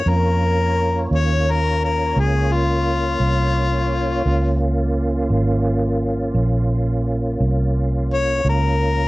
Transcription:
0.00 0.11 C#5 medium
0.06 1.08 F2 medium
0.06 4.22 A#3 medium
0.06 4.22 C#4 medium
0.06 4.23 F4 medium
0.06 1.10 A#4 medium
0.06 4.23 C#5 medium
1.11 2.13 D#2 medium
1.11 1.53 C#5 medium
1.51 1.83 A#4 medium
1.85 2.21 A#4 medium
2.16 3.18 C#2 medium
2.16 2.54 G#4 medium
2.52 4.58 F4 medium
3.20 4.22 C2 medium
4.25 5.28 C#2 medium
4.25 8.41 A#3 medium
4.25 8.42 C#4 medium
4.25 8.42 F4 medium
5.30 6.32 G#1 medium
6.34 7.37 A#1 medium
7.40 8.42 C2 medium
8.13 8.46 C#5 medium
8.44 9.07 C#2 medium
8.44 9.07 A#3 medium
8.44 9.07 C#4 medium
8.44 9.07 F4 medium
8.50 9.07 A#4 medium

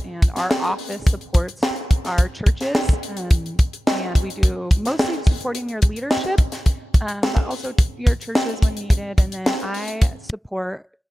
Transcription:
0.22 kick medium
0.22 closed hi-hat medium
0.36 snare soft
0.36 closed hi-hat medium
0.51 snare loud
0.64 closed hi-hat soft
0.79 open hi-hat medium
0.92 closed hi-hat medium
1.07 kick loud
1.07 closed hi-hat loud
1.21 closed hi-hat soft
1.34 kick loud
1.34 closed hi-hat medium
1.48 closed hi-hat soft
1.63 snare loud
1.76 closed hi-hat soft
1.91 kick medium
1.91 closed hi-hat medium
2.05 snare soft
2.05 closed hi-hat soft
2.18 kick medium
2.18 closed hi-hat medium
2.46 kick loud
2.46 closed hi-hat medium
2.61 snare soft
2.61 closed hi-hat medium
2.75 snare loud
2.88 kick medium
2.88 closed hi-hat soft
3.03 closed hi-hat medium
3.17 closed hi-hat medium
3.31 kick loud
3.31 closed hi-hat medium
3.46 closed hi-hat soft
3.59 kick loud
3.59 closed hi-hat medium
3.73 closed hi-hat medium
3.87 snare loud
4.15 kick medium
4.15 closed hi-hat medium
4.30 closed hi-hat medium
4.43 kick medium
4.43 closed hi-hat medium
4.71 kick medium
4.71 closed hi-hat medium
4.85 snare soft
4.85 closed hi-hat soft
4.99 snare loud
5.13 closed hi-hat soft
5.27 kick loud
5.27 open hi-hat medium
5.41 closed hi-hat medium
5.55 closed hi-hat medium
5.69 closed hi-hat soft
5.82 kick loud
5.82 closed hi-hat medium
5.96 closed hi-hat medium
6.11 snare loud
6.24 closed hi-hat soft
6.38 kick loud
6.38 closed hi-hat medium
6.52 snare soft
6.52 closed hi-hat medium
6.66 kick medium
6.66 closed hi-hat medium
6.94 kick loud
6.94 closed hi-hat medium
7.08 closed hi-hat medium
7.23 snare loud
7.36 kick medium
7.36 closed hi-hat soft
7.51 open hi-hat medium
7.65 closed hi-hat medium
7.79 kick loud
7.79 closed hi-hat medium
8.07 kick loud
8.07 closed hi-hat medium
8.21 closed hi-hat medium
8.35 snare loud
8.49 closed hi-hat soft
8.62 kick medium
8.62 closed hi-hat medium
8.77 closed hi-hat medium
8.90 kick medium
8.90 closed hi-hat medium
9.18 kick loud
9.18 closed hi-hat medium
9.32 closed hi-hat medium
9.46 snare loud
9.60 closed hi-hat soft
9.74 open hi-hat medium
9.88 closed hi-hat medium
10.02 kick loud
10.02 closed hi-hat loud

